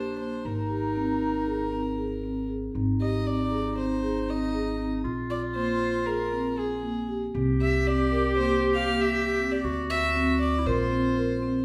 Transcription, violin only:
Already playing: C5
0.19 C5
0.46 A#4
3.01 D#5
3.27 D5
3.78 C5
4.30 D#5
5.30 D5
5.55 C5
6.06 A#4
6.58 G#4
7.61 E5
7.87 D5
8.37 C5
8.74 F5
9.01 E5
9.52 D5
9.90 E5
10.42 D5
10.66 C5

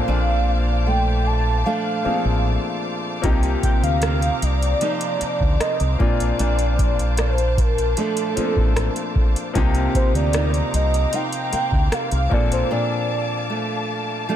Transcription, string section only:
Already playing: C5 F5 A5 D6
3.23 C5 A#5
6.00 A5
9.55 F5 A#5 D6
12.31 A5

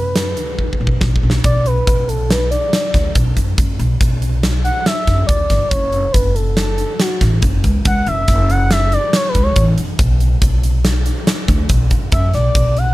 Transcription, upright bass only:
Already playing: F#2
0.38 D2
0.81 B1
1.01 B1
1.23 B1
1.44 B1
1.87 B1
2.94 D2
3.15 B1
3.37 F#2
3.58 F#2
3.79 B1
4.01 B1
5.07 F#2
5.29 D2
5.50 G1
5.71 F#1
6.14 F#1
7.21 A1
7.43 F#1
7.64 C#2
7.86 C#2
8.07 F#1
8.28 F#1
9.35 C#2
9.56 A1
9.99 B1
10.42 B1
11.48 D2
11.70 B1
11.91 F#2
12.12 F#2
12.34 B1
12.55 B1

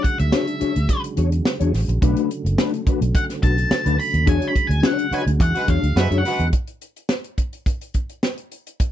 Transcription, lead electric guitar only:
0.03 F#5
0.20 E5
3.15 F#5
3.43 A5
4.00 B5
4.29 G#5
4.48 B5
4.67 G#5
4.86 F#5
5.14 G#5
5.42 F#5
5.70 F5
5.99 E5
6.18 F#5

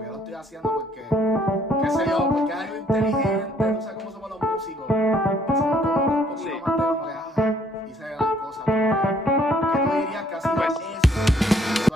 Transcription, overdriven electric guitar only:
0.65 A4
1.12 A3
1.35 G4
1.48 G3
1.71 C#4
1.83 D4
1.95 E4
2.07 E4
2.19 C#4
2.30 D4
2.90 A3
3.01 A3
3.13 C#4
3.24 G3
3.60 A3
4.42 A4
4.90 A3
5.13 G4
5.25 G3
5.49 C#4
5.61 D4
5.72 E4
5.84 E4
5.96 C#4
6.08 D4
6.67 E4
6.79 E4
7.38 A3
8.21 A4
8.68 A3
8.92 G4
9.04 G3
9.27 C#4
9.39 D4
9.51 E4
9.63 E4
9.74 C#4
9.86 D4
10.45 E4
10.57 E4
11.16 A3

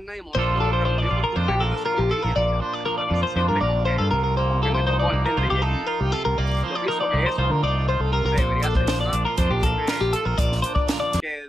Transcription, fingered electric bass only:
0.36 A#1
1.11 A#1
1.36 F2
1.49 A#1
1.99 A#1
2.24 A#1
2.36 A#1
3.10 F2
3.35 F2
3.49 G2
3.61 A#1
4.00 G2
4.11 C2
5.12 C2
5.37 C2
5.51 C2
6.00 C2
6.26 C2
6.38 C2
7.13 C2
7.38 C2
7.50 D3
7.63 C2
8.00 C2
8.25 C2
8.38 A#1
9.13 A#1
9.38 F2
9.50 A#1
10.01 A#1
10.25 A#1
10.38 A#1
11.14 F2

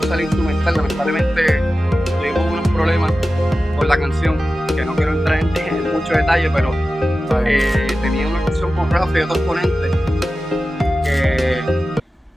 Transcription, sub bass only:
0.03 D2
0.32 D#2
0.75 D#2
1.48 F2
1.92 F2
2.36 D#2
2.65 F2
3.08 F2
3.52 D#2
3.81 D#2
4.25 D#2
4.69 D2
4.98 F2
5.41 F2
6.14 D#2
6.58 D#2
7.02 F2
7.31 G#1
7.74 A#1
8.18 G#1
8.47 D#2
8.91 D#2
9.35 D2
9.64 F2
10.07 F2
10.80 D#2
11.24 D#2
11.68 F2

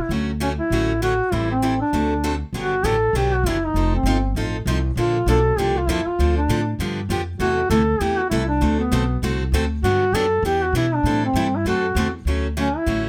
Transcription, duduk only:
0.01 E4
0.42 C#4
0.60 E4
1.03 F#4
1.33 E4
1.51 C4
1.81 D4
2.55 F#4
2.86 A4
3.17 G4
3.35 F#4
3.47 E4
3.66 D#4
3.95 C4
4.99 F4
5.29 A4
5.58 G4
5.77 F4
5.89 E4
6.07 F4
6.37 D4
7.41 F#4
7.70 A4
8.01 G4
8.19 F#4
8.30 E4
8.48 D4
8.79 B3
9.84 F#4
10.15 A4
10.46 G4
10.63 F#4
10.77 E4
10.95 D4
11.26 C4
11.56 E4
11.68 F#4
12.59 C#4
12.77 E4

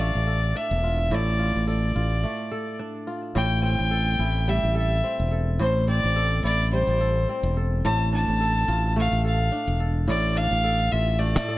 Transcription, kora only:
Already playing: A2 C4 F4 A4
0.00 A3
0.28 A4
0.55 D4
0.84 F4
1.11 A2 A4
1.39 F4
1.67 A4
1.96 F4
2.24 A3
2.51 A4
2.79 D4
3.07 F4
3.35 A2
3.63 C4
3.91 A4
4.19 E4
4.48 G3
4.75 A4
5.04 C4
5.31 A4
5.59 A2
5.88 C4
6.16 A4
6.44 E4
6.73 G3
7.01 A4
7.29 C4
7.57 A4
7.85 A2
8.13 D4
8.40 A4
8.68 F4
8.96 A3
9.25 A4
9.52 D4
9.80 A4
10.08 A2
10.36 D4
10.64 A4
10.92 F4
11.19 A3
11.48 A4

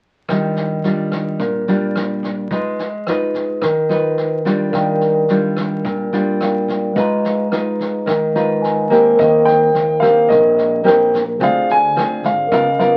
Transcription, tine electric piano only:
4.70 A#4 D5 F5
4.75 G5
6.40 A#4 D5 F5 G5
6.94 G#3 B4 D#5
6.98 F5 A#5
8.34 G#3 B4 D#5 F5 A#5
8.62 G#5
8.91 D#5
9.16 A#4 C5 F5
9.21 G5
11.38 G#4 C5
11.42 D5 F5
12.47 A#4
12.51 D#5 F5

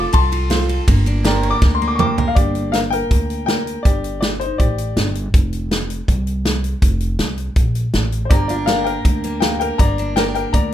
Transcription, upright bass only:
0.14 C2
0.88 G1
1.62 D2
2.37 G1
3.11 D2
3.85 G1
4.60 A1
4.96 G1
5.34 F1
6.08 C2
6.82 F1
7.19 C2
7.56 A#1
7.94 A1
8.30 G1
9.05 D2
9.79 G1
10.54 D2

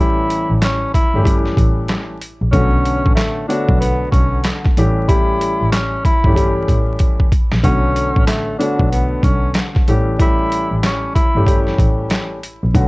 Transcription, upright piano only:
Already playing: E3 G3 A3 C#4 G4
1.15 E3 G3 A3 C#4 G4
1.23 E3 G3 A3 C#4 G4
2.53 D3 A3 B3 C#4 F#4
3.49 D3 A3 B3 F#4 C#5
4.77 E3 G3 A3 C#4 G4
5.07 E3 G3 A3 C#4 G4
6.25 E3 G3 A3 C#4 G4
6.34 E3 G3 A3 C#4 G4
7.63 D3 A3 B3 C#4 F#4
8.59 D3 A3 B3 F#4 C#5
9.88 E3 G3 A3 C#4 G4
10.18 E3 G3 A3 C#4 G4
11.36 E3 G3 A3 C#4 G4
11.45 E3 G3 A3 C#4 G4
12.74 D3 A3 B3 C#4 F#4

